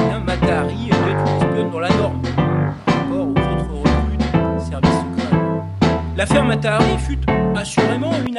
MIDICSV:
0, 0, Header, 1, 5, 480
1, 0, Start_track
1, 0, Tempo, 489796
1, 422, Time_signature, 4, 2, 24, 8
1, 8102, End_track
2, 0, Start_track
2, 0, Title_t, "Hollow-body jazz guitar"
2, 0, Program_c, 0, 26
2, 413, Note_on_c, 0, 53, 68
2, 414, Note_on_c, 0, 60, 63
2, 419, Note_on_c, 0, 62, 71
2, 421, Note_on_c, 0, 69, 68
2, 648, Note_off_c, 0, 53, 0
2, 648, Note_off_c, 0, 60, 0
2, 651, Note_off_c, 0, 62, 0
2, 652, Note_off_c, 0, 69, 0
2, 892, Note_on_c, 0, 53, 69
2, 898, Note_on_c, 0, 62, 74
2, 899, Note_on_c, 0, 60, 84
2, 900, Note_on_c, 0, 69, 83
2, 1019, Note_off_c, 0, 53, 0
2, 1022, Note_off_c, 0, 62, 0
2, 1023, Note_off_c, 0, 60, 0
2, 1023, Note_off_c, 0, 69, 0
2, 1382, Note_on_c, 0, 53, 62
2, 1383, Note_on_c, 0, 60, 62
2, 1385, Note_on_c, 0, 62, 65
2, 1388, Note_on_c, 0, 69, 66
2, 1612, Note_off_c, 0, 53, 0
2, 1613, Note_off_c, 0, 60, 0
2, 1614, Note_off_c, 0, 62, 0
2, 1615, Note_off_c, 0, 69, 0
2, 1854, Note_on_c, 0, 53, 71
2, 1857, Note_on_c, 0, 60, 77
2, 1862, Note_on_c, 0, 62, 74
2, 1865, Note_on_c, 0, 69, 86
2, 1980, Note_off_c, 0, 53, 0
2, 1982, Note_off_c, 0, 60, 0
2, 1984, Note_off_c, 0, 62, 0
2, 1986, Note_off_c, 0, 69, 0
2, 2328, Note_on_c, 0, 50, 60
2, 2331, Note_on_c, 0, 53, 63
2, 2334, Note_on_c, 0, 59, 60
2, 2335, Note_on_c, 0, 62, 66
2, 2335, Note_on_c, 0, 67, 65
2, 2566, Note_off_c, 0, 50, 0
2, 2567, Note_off_c, 0, 53, 0
2, 2569, Note_off_c, 0, 59, 0
2, 2569, Note_off_c, 0, 62, 0
2, 2569, Note_off_c, 0, 67, 0
2, 2814, Note_on_c, 0, 50, 73
2, 2819, Note_on_c, 0, 53, 72
2, 2819, Note_on_c, 0, 59, 74
2, 2823, Note_on_c, 0, 62, 70
2, 2824, Note_on_c, 0, 67, 81
2, 2941, Note_off_c, 0, 50, 0
2, 2943, Note_off_c, 0, 53, 0
2, 2943, Note_off_c, 0, 59, 0
2, 2945, Note_off_c, 0, 62, 0
2, 2946, Note_off_c, 0, 67, 0
2, 3293, Note_on_c, 0, 50, 62
2, 3293, Note_on_c, 0, 53, 63
2, 3296, Note_on_c, 0, 59, 62
2, 3297, Note_on_c, 0, 62, 62
2, 3299, Note_on_c, 0, 67, 71
2, 3528, Note_off_c, 0, 50, 0
2, 3528, Note_off_c, 0, 53, 0
2, 3530, Note_off_c, 0, 59, 0
2, 3531, Note_off_c, 0, 62, 0
2, 3531, Note_off_c, 0, 67, 0
2, 3768, Note_on_c, 0, 50, 74
2, 3775, Note_on_c, 0, 53, 69
2, 3778, Note_on_c, 0, 59, 79
2, 3779, Note_on_c, 0, 62, 80
2, 3781, Note_on_c, 0, 67, 78
2, 3898, Note_off_c, 0, 50, 0
2, 3901, Note_off_c, 0, 53, 0
2, 3903, Note_off_c, 0, 59, 0
2, 3903, Note_off_c, 0, 62, 0
2, 3904, Note_off_c, 0, 67, 0
2, 4250, Note_on_c, 0, 52, 63
2, 4251, Note_on_c, 0, 60, 60
2, 4253, Note_on_c, 0, 55, 57
2, 4256, Note_on_c, 0, 64, 67
2, 4259, Note_on_c, 0, 69, 62
2, 4487, Note_off_c, 0, 52, 0
2, 4487, Note_off_c, 0, 60, 0
2, 4488, Note_off_c, 0, 55, 0
2, 4490, Note_off_c, 0, 64, 0
2, 4491, Note_off_c, 0, 69, 0
2, 4733, Note_on_c, 0, 52, 77
2, 4735, Note_on_c, 0, 60, 80
2, 4736, Note_on_c, 0, 55, 72
2, 4741, Note_on_c, 0, 69, 81
2, 4742, Note_on_c, 0, 64, 75
2, 4860, Note_off_c, 0, 52, 0
2, 4861, Note_off_c, 0, 55, 0
2, 4861, Note_off_c, 0, 60, 0
2, 4864, Note_off_c, 0, 64, 0
2, 4864, Note_off_c, 0, 69, 0
2, 5212, Note_on_c, 0, 52, 62
2, 5218, Note_on_c, 0, 55, 58
2, 5219, Note_on_c, 0, 60, 56
2, 5224, Note_on_c, 0, 64, 61
2, 5224, Note_on_c, 0, 69, 64
2, 5447, Note_off_c, 0, 52, 0
2, 5450, Note_off_c, 0, 55, 0
2, 5451, Note_off_c, 0, 60, 0
2, 5454, Note_off_c, 0, 64, 0
2, 5454, Note_off_c, 0, 69, 0
2, 5698, Note_on_c, 0, 52, 78
2, 5704, Note_on_c, 0, 55, 70
2, 5708, Note_on_c, 0, 60, 83
2, 5709, Note_on_c, 0, 64, 76
2, 5711, Note_on_c, 0, 69, 81
2, 5822, Note_off_c, 0, 52, 0
2, 5825, Note_off_c, 0, 55, 0
2, 5827, Note_off_c, 0, 60, 0
2, 5828, Note_off_c, 0, 64, 0
2, 5829, Note_off_c, 0, 69, 0
2, 6175, Note_on_c, 0, 50, 65
2, 6180, Note_on_c, 0, 57, 68
2, 6181, Note_on_c, 0, 60, 68
2, 6184, Note_on_c, 0, 69, 72
2, 6185, Note_on_c, 0, 66, 69
2, 6409, Note_off_c, 0, 50, 0
2, 6411, Note_off_c, 0, 57, 0
2, 6412, Note_off_c, 0, 60, 0
2, 6413, Note_off_c, 0, 69, 0
2, 6414, Note_off_c, 0, 66, 0
2, 6654, Note_on_c, 0, 50, 73
2, 6658, Note_on_c, 0, 57, 75
2, 6661, Note_on_c, 0, 60, 77
2, 6661, Note_on_c, 0, 66, 77
2, 6664, Note_on_c, 0, 69, 84
2, 6779, Note_off_c, 0, 50, 0
2, 6782, Note_off_c, 0, 57, 0
2, 6783, Note_off_c, 0, 60, 0
2, 6783, Note_off_c, 0, 66, 0
2, 6785, Note_off_c, 0, 69, 0
2, 7131, Note_on_c, 0, 50, 58
2, 7132, Note_on_c, 0, 60, 64
2, 7136, Note_on_c, 0, 57, 62
2, 7137, Note_on_c, 0, 66, 65
2, 7137, Note_on_c, 0, 69, 71
2, 7366, Note_off_c, 0, 50, 0
2, 7367, Note_off_c, 0, 60, 0
2, 7369, Note_off_c, 0, 57, 0
2, 7369, Note_off_c, 0, 66, 0
2, 7369, Note_off_c, 0, 69, 0
2, 7617, Note_on_c, 0, 50, 77
2, 7618, Note_on_c, 0, 57, 79
2, 7621, Note_on_c, 0, 66, 86
2, 7622, Note_on_c, 0, 60, 73
2, 7623, Note_on_c, 0, 69, 85
2, 7741, Note_off_c, 0, 50, 0
2, 7741, Note_off_c, 0, 57, 0
2, 7743, Note_off_c, 0, 60, 0
2, 7743, Note_off_c, 0, 66, 0
2, 7744, Note_off_c, 0, 69, 0
2, 8102, End_track
3, 0, Start_track
3, 0, Title_t, "Upright bass"
3, 0, Program_c, 1, 32
3, 0, Note_on_c, 1, 36, 96
3, 404, Note_off_c, 1, 36, 0
3, 416, Note_on_c, 1, 29, 95
3, 885, Note_off_c, 1, 29, 0
3, 900, Note_on_c, 1, 31, 101
3, 1367, Note_off_c, 1, 31, 0
3, 1384, Note_on_c, 1, 33, 83
3, 1849, Note_off_c, 1, 33, 0
3, 1856, Note_on_c, 1, 29, 95
3, 2325, Note_off_c, 1, 29, 0
3, 2347, Note_on_c, 1, 31, 84
3, 2652, Note_off_c, 1, 31, 0
3, 2817, Note_on_c, 1, 33, 99
3, 3286, Note_off_c, 1, 33, 0
3, 3303, Note_on_c, 1, 35, 83
3, 3769, Note_off_c, 1, 35, 0
3, 3782, Note_on_c, 1, 38, 96
3, 4248, Note_off_c, 1, 38, 0
3, 4261, Note_on_c, 1, 40, 88
3, 4728, Note_off_c, 1, 40, 0
3, 4740, Note_on_c, 1, 41, 98
3, 5207, Note_off_c, 1, 41, 0
3, 5220, Note_on_c, 1, 43, 78
3, 5687, Note_off_c, 1, 43, 0
3, 5699, Note_on_c, 1, 40, 100
3, 6166, Note_off_c, 1, 40, 0
3, 6180, Note_on_c, 1, 38, 91
3, 6647, Note_off_c, 1, 38, 0
3, 6658, Note_on_c, 1, 36, 96
3, 7125, Note_off_c, 1, 36, 0
3, 7139, Note_on_c, 1, 35, 88
3, 7447, Note_off_c, 1, 35, 0
3, 7620, Note_on_c, 1, 33, 99
3, 8085, Note_off_c, 1, 33, 0
3, 8102, End_track
4, 0, Start_track
4, 0, Title_t, "Muted upright bass strokes"
4, 2675, Note_on_c, 9, 29, 42
4, 2773, Note_off_c, 9, 29, 0
4, 7470, Note_on_c, 9, 29, 40
4, 7568, Note_off_c, 9, 29, 0
4, 8102, End_track
5, 0, Start_track
5, 0, Title_t, "Drums"
5, 269, Note_on_c, 9, 38, 47
5, 367, Note_off_c, 9, 38, 0
5, 417, Note_on_c, 9, 25, 47
5, 420, Note_on_c, 9, 36, 35
5, 518, Note_off_c, 9, 36, 0
5, 899, Note_on_c, 9, 38, 63
5, 899, Note_on_c, 9, 44, 56
5, 997, Note_off_c, 9, 38, 0
5, 997, Note_off_c, 9, 44, 0
5, 1227, Note_on_c, 9, 38, 42
5, 1325, Note_off_c, 9, 38, 0
5, 1378, Note_off_c, 9, 25, 0
5, 1378, Note_on_c, 9, 25, 55
5, 1381, Note_on_c, 9, 36, 38
5, 1479, Note_off_c, 9, 36, 0
5, 1861, Note_on_c, 9, 38, 66
5, 1861, Note_on_c, 9, 44, 55
5, 1959, Note_off_c, 9, 38, 0
5, 1959, Note_off_c, 9, 44, 0
5, 2190, Note_on_c, 9, 38, 46
5, 2288, Note_off_c, 9, 38, 0
5, 2344, Note_off_c, 9, 25, 0
5, 2344, Note_on_c, 9, 25, 49
5, 2344, Note_on_c, 9, 36, 36
5, 2442, Note_off_c, 9, 36, 0
5, 2825, Note_on_c, 9, 38, 69
5, 2825, Note_on_c, 9, 44, 66
5, 2923, Note_off_c, 9, 38, 0
5, 2923, Note_off_c, 9, 44, 0
5, 3303, Note_off_c, 9, 25, 0
5, 3303, Note_on_c, 9, 25, 50
5, 3304, Note_on_c, 9, 36, 36
5, 3402, Note_off_c, 9, 36, 0
5, 3777, Note_on_c, 9, 38, 69
5, 3777, Note_on_c, 9, 44, 56
5, 3875, Note_off_c, 9, 38, 0
5, 3875, Note_off_c, 9, 44, 0
5, 4111, Note_on_c, 9, 38, 46
5, 4209, Note_off_c, 9, 38, 0
5, 4262, Note_off_c, 9, 25, 0
5, 4262, Note_on_c, 9, 25, 53
5, 4262, Note_on_c, 9, 36, 34
5, 4360, Note_off_c, 9, 36, 0
5, 4743, Note_on_c, 9, 38, 64
5, 4743, Note_on_c, 9, 44, 55
5, 4841, Note_off_c, 9, 38, 0
5, 4841, Note_off_c, 9, 44, 0
5, 5071, Note_on_c, 9, 38, 43
5, 5169, Note_off_c, 9, 38, 0
5, 5221, Note_on_c, 9, 36, 37
5, 5222, Note_off_c, 9, 25, 0
5, 5222, Note_on_c, 9, 25, 54
5, 5319, Note_off_c, 9, 36, 0
5, 5700, Note_on_c, 9, 38, 66
5, 5700, Note_on_c, 9, 44, 59
5, 5798, Note_off_c, 9, 38, 0
5, 5798, Note_off_c, 9, 44, 0
5, 6180, Note_on_c, 9, 36, 35
5, 6183, Note_off_c, 9, 25, 0
5, 6183, Note_on_c, 9, 25, 47
5, 6278, Note_off_c, 9, 36, 0
5, 6660, Note_on_c, 9, 38, 68
5, 6660, Note_on_c, 9, 44, 69
5, 6758, Note_off_c, 9, 38, 0
5, 6758, Note_off_c, 9, 44, 0
5, 7138, Note_off_c, 9, 25, 0
5, 7138, Note_on_c, 9, 25, 57
5, 7139, Note_on_c, 9, 36, 36
5, 7237, Note_off_c, 9, 36, 0
5, 7621, Note_on_c, 9, 38, 71
5, 7621, Note_on_c, 9, 44, 62
5, 7719, Note_off_c, 9, 38, 0
5, 7719, Note_off_c, 9, 44, 0
5, 7948, Note_on_c, 9, 38, 47
5, 8046, Note_off_c, 9, 38, 0
5, 8102, Note_off_c, 9, 25, 0
5, 8102, End_track
0, 0, End_of_file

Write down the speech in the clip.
bien, Matahari était une espionne dans la norme par rapport aux autres recrues du service secret allemand. L'affaire Matahari fut assurément une